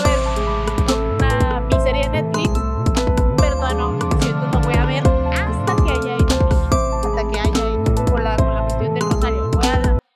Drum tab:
CC |x-----------------------------------------------|------------------------------------------------|------------------------------------------------|------------------------------------------------|
HH |x--------x--------x--x-----------x--x--x--------|x--------x--------x--x--x--------x--------x-----|x--------x--------x--x-----------x--x--x--------|x--------x--------x--x--x-x-x----x--------o-----|
CP |------------------------x-----------------------|------------------------------------x-----------|------------------------x-----------------------|------------------------------------x-----------|
SD |------------------r-----o-----------------r-----|------------------r-----------------o-----r-----|------------------r-----o-----------------r-----|------------------r-----------------o-----r-----|
BD |o--------------------o-----------o-----o--------|o--------------------o-----------o-----o--o-----|o--------------------o-----------o-----o--------|o--------------------o-----------o-----o--o-----|

CC |------------------------------------------------|------------------------------------------------|
HH |x--------x--------x--x-----------x--x--x--------|x--------x--------x--x--x--------x--------x-----|
CP |------------------------x-----------------------|------------------------------------x-----------|
SD |------------------r-----o-----------------r-----|------------------r-----------------o-----r-----|
BD |o--------------------o-----------o-----o--------|o--------------------o-----------o-----o--o-----|